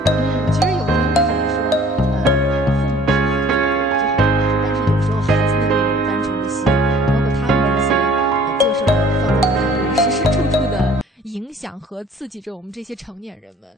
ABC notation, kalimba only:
X:1
M:4/4
L:1/8
Q:1/4=109
K:Abmix
V:1 name="Kalimba"
e2 g2 f2 e2 | d6- d z | z8 | z6 z d |
e2 g2 f e e2 |]